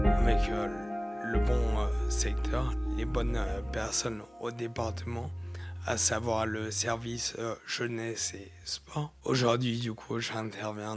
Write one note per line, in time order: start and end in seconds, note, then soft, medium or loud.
0.00 3.43 G#3 medium
0.00 2.43 D#4 medium
0.00 0.47 F4 medium
0.00 0.45 C5 medium
0.00 3.43 G5 medium
0.00 10.28 D#6 medium
0.04 0.43 F1 loud
0.04 1.28 G#3 medium
0.04 1.29 D#4 medium
0.04 1.29 F4 medium
0.04 1.30 G4 medium
0.47 0.71 F4 medium
0.90 1.04 F5 medium
1.33 3.07 A#1 medium
1.33 1.71 G#3 medium
1.33 1.71 D#4 medium
1.33 1.71 F4 medium
1.33 1.47 G#4 loud
1.33 1.71 G5 medium
2.00 2.11 F4 medium
2.43 2.54 D#4 medium
2.86 3.26 D#4 medium
3.05 3.43 G1 medium
3.29 3.47 C5 medium
3.46 3.86 C2 loud
3.46 4.71 A#3 medium
3.46 4.72 C4 medium
3.46 4.72 D#4 medium
3.46 4.72 G4 medium
3.46 10.28 C5 medium
3.46 10.28 A#5 medium
3.90 4.13 F4 medium
4.33 4.47 F5 medium
4.75 6.49 F2 medium
4.75 5.13 A#3 medium
4.75 5.13 C4 medium
4.75 5.13 D#4 medium
4.75 5.14 F4 medium
4.75 4.90 G4 medium
5.43 5.54 F4 medium
5.86 5.96 D#4 medium
6.29 6.69 D#4 medium
6.48 6.86 G2 medium
6.72 7.31 C5 medium
6.90 7.29 C2 medium
6.90 8.14 A#3 medium
6.90 8.15 C4 medium
6.90 8.15 D#4 medium
6.90 8.15 G4 medium
7.33 7.56 F4 medium
7.76 7.90 F5 medium
8.19 8.61 F2 medium
8.19 8.56 A#3 medium
8.19 8.56 C4 medium
8.19 8.57 D#4 medium
8.19 8.57 F4 medium
8.19 8.33 G4 medium
8.62 9.00 C#2 medium
8.86 8.97 F4 medium
9.05 10.28 C2 medium
9.29 9.39 D#4 medium
9.72 10.12 D#4 medium
10.14 10.28 C5 medium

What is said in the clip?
avec euh, le bon euh, secteur, les bonnes personnes au département, à savoir le service jeunesse et sport. Aujourd'hui, du coup, j'interviens